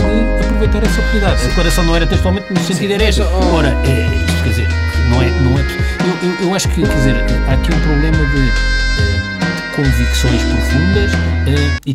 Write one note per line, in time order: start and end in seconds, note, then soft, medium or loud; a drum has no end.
0.00 0.43 F1 loud
0.00 3.33 G#3 medium
0.00 3.34 C4 medium
0.00 0.45 G#4 medium
0.04 3.37 D#4 loud
0.42 1.46 G#1 medium
0.42 0.85 A#4 medium
0.42 closed hi-hat medium
0.65 kick medium
0.85 1.31 C5 loud
0.85 snare loud
0.85 closed hi-hat medium
1.28 2.57 D#5 loud
1.28 kick medium
1.28 closed hi-hat medium
1.51 2.09 F1 loud
1.51 closed hi-hat soft
1.70 closed hi-hat medium
1.94 closed hi-hat soft
2.13 2.34 F2 medium
2.13 kick medium
2.13 closed hi-hat medium
2.56 snare loud
2.56 closed hi-hat medium
2.99 3.86 C2 medium
2.99 closed hi-hat medium
3.40 5.04 B3 medium
3.40 5.06 D4 medium
3.40 4.73 B4 loud
3.40 open hi-hat medium
3.47 5.08 E4 medium
3.65 closed hi-hat soft
3.85 4.89 E2 medium
3.85 closed hi-hat medium
4.08 kick medium
4.28 snare loud
4.28 closed hi-hat medium
4.70 5.56 A#4 medium
4.70 closed hi-hat medium
4.93 5.53 D#2 loud
4.93 closed hi-hat soft
5.11 6.76 F#3 medium
5.11 6.77 C#4 medium
5.11 closed hi-hat medium
5.18 6.79 F4 medium
5.56 6.00 G#4 medium
5.56 kick medium
5.56 closed hi-hat medium
5.79 kick medium
5.99 6.65 A#4 medium
5.99 snare loud
5.99 closed hi-hat medium
6.23 closed hi-hat soft
6.42 closed hi-hat medium
6.65 kick medium
6.82 7.29 F1 loud
6.82 10.18 G#3 medium
6.82 10.20 C4 medium
6.82 7.28 C5 medium
6.82 kick loud
6.82 closed hi-hat medium
6.89 10.22 D#4 loud
7.27 8.32 G#1 loud
7.27 7.69 A#4 medium
7.27 closed hi-hat medium
7.51 kick medium
7.68 8.11 G#4 medium
7.68 snare loud
7.68 closed hi-hat medium
8.12 9.37 C5 loud
8.12 kick medium
8.12 closed hi-hat medium
8.36 8.95 F1 loud
8.36 closed hi-hat soft
8.56 closed hi-hat medium
8.79 closed hi-hat soft
8.99 9.19 F2 medium
8.99 kick medium
8.99 closed hi-hat medium
9.40 9.80 A#4 medium
9.40 snare loud
9.40 closed hi-hat medium
9.83 10.71 C2 medium
9.83 10.71 B4 loud
9.83 closed hi-hat medium
10.26 11.78 B2 medium
10.26 11.78 D4 medium
10.26 open hi-hat medium
10.33 11.78 E4 medium
10.50 closed hi-hat soft
10.69 11.75 E2 loud
10.69 11.30 C5 loud
10.69 closed hi-hat medium
10.94 kick medium
11.13 snare loud
11.13 closed hi-hat medium
11.56 11.78 C#5 loud
11.56 closed hi-hat medium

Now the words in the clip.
de aproveitar essa oportunidade. A declaração não era textualmente no sentido Sim, era este. oh- Ora, isto quer dizer, não é, não é eu, eu, eu acho que, quer dizer, há aqui um problema de, em, de convicções profundas e